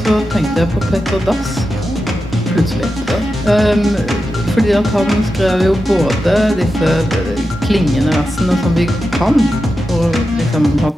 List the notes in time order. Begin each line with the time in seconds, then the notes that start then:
0.05 A#3, kick, snare, clap, closed hi-hat, tambourine, shaker
0.19 C#4, snare, closed hi-hat, tambourine, shaker
0.30 A#1 A#2, snare, open hi-hat, tambourine, high woodblock
0.43 C#4, snare, closed hi-hat, tambourine, shaker
0.56 C3, kick, closed hi-hat, tambourine, shaker
0.69 A#2, closed hi-hat, shaker
0.81 A#1 G#2, kick, snare, open hi-hat, tambourine, high woodblock
0.95 A#3, closed hi-hat, shaker
1.06 C#4, kick, snare, clap, closed hi-hat, tambourine, shaker
1.20 A#2, clap, closed hi-hat, shaker
1.32 A#1 C#4, snare, open hi-hat, tambourine
1.45 C3, closed hi-hat, high woodblock, shaker
1.56 A#2, kick, snare, closed hi-hat, tambourine, shaker
1.70 G#2, snare, closed hi-hat, tambourine, shaker
1.76 snare, tambourine
1.82 A#1 C#4, open hi-hat
1.96 A#2, snare, closed hi-hat, shaker
2.07 F3, kick, snare, clap, closed hi-hat, tambourine, shaker
2.21 A#2, closed hi-hat, shaker
2.32 A#2, snare, open hi-hat, tambourine
2.46 F3, snare, closed hi-hat, shaker
2.58 A#2, kick, closed hi-hat, tambourine, shaker
2.71 G#2, snare, closed hi-hat, shaker
2.83 A#1 A#3, snare, open hi-hat, high woodblock
2.96 C#4, closed hi-hat, shaker
3.08 A#2, kick, snare, clap, closed hi-hat, tambourine, shaker
3.22 C#4, closed hi-hat, shaker
3.33 A#1 C3, open hi-hat, tambourine
3.47 A#2, closed hi-hat, high woodblock, shaker
3.59 G#2, kick, closed hi-hat, tambourine, shaker
3.72 A#3, snare, closed hi-hat, shaker
3.83 A#1 C#4, open hi-hat, tambourine
3.97 A#2, snare, closed hi-hat, shaker
4.09 C#4, kick, snare, clap, closed hi-hat, tambourine, shaker
4.22 C3, closed hi-hat, shaker
4.34 A#1 A#2, snare, open hi-hat, tambourine, high woodblock
4.48 G#2, snare, closed hi-hat, shaker
4.59 A#3, kick, closed hi-hat, tambourine, shaker
4.73 C#4, snare, closed hi-hat, shaker
4.85 A#1 A#2, kick, snare, open hi-hat, tambourine, high woodblock
4.98 C#4, snare, closed hi-hat, shaker
5.09 C3, kick, snare, clap, closed hi-hat, tambourine, shaker
5.23 A#2, clap, closed hi-hat, shaker
5.35 A#1 G#2, open hi-hat, tambourine
5.49 A#3, closed hi-hat, high woodblock, shaker
5.60 C#4, kick, closed hi-hat, tambourine, shaker
5.74 A#2, snare, closed hi-hat, shaker
5.85 A#1 C#4, open hi-hat, tambourine
5.99 C3, closed hi-hat, shaker
6.10 A#2, kick, snare, clap, closed hi-hat, tambourine, shaker
6.24 G#2, closed hi-hat, shaker
6.36 A#1 A#3, snare, open hi-hat, tambourine
6.49 C#4, closed hi-hat, shaker
6.61 A#2, kick, closed hi-hat, tambourine, shaker
6.75 C#4, snare, closed hi-hat, shaker
6.86 A#1 C3, snare, open hi-hat, high woodblock
7.00 A#2, closed hi-hat, shaker
7.11 G#2, kick, snare, clap, closed hi-hat, tambourine, shaker
7.25 A#3, closed hi-hat, shaker
7.36 A#1 C#4, open hi-hat, tambourine
7.50 A#2, closed hi-hat, high woodblock, shaker
7.62 C#4, kick, closed hi-hat, tambourine, shaker
7.75 C3, snare, closed hi-hat, shaker
7.87 A#1 A#2, open hi-hat, tambourine
8.01 G#2, snare, closed hi-hat, shaker
8.12 A#3, kick, snare, clap, closed hi-hat, tambourine, shaker
8.26 C#4, closed hi-hat, shaker
8.37 A#1 A#2, snare, open hi-hat, tambourine, high woodblock
8.51 C#4, snare, closed hi-hat, shaker
8.63 C3, kick, closed hi-hat, tambourine, shaker
8.76 A#2, snare, closed hi-hat, shaker
8.88 A#1 G#2, kick, snare, open hi-hat, tambourine, high woodblock
9.01 A#3, snare, closed hi-hat, shaker
9.13 C#4, kick, snare, clap, closed hi-hat, tambourine, shaker
9.26 A#2, clap, closed hi-hat, shaker
9.38 A#1 C#4, open hi-hat
9.52 C3, closed hi-hat, high woodblock, shaker
9.64 A#2, kick, closed hi-hat, tambourine, shaker
9.77 G#2, snare, closed hi-hat, shaker
9.89 A#1 A#2, open hi-hat, tambourine
10.02 G#2, closed hi-hat, shaker
10.13 A#3, kick, snare, clap, closed hi-hat, tambourine, shaker
10.28 A#3, closed hi-hat, shaker
10.39 A#2, snare, open hi-hat, tambourine
10.53 C3, closed hi-hat, shaker
10.64 A#2, kick, closed hi-hat, tambourine, shaker
10.78 G#2, snare, closed hi-hat, shaker